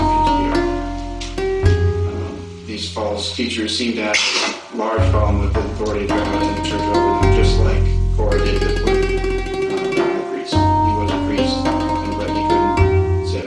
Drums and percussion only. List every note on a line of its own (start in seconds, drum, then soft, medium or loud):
0.52 darbuka tek medium
1.63 darbuka dum medium
4.42 darbuka tek medium
4.99 darbuka dum medium
5.55 darbuka tek medium
6.10 darbuka tek medium
7.21 darbuka dum medium
9.99 darbuka tek medium
10.55 darbuka dum medium
11.11 darbuka tek medium
11.67 darbuka tek medium
12.78 darbuka dum medium
13.34 darbuka ka soft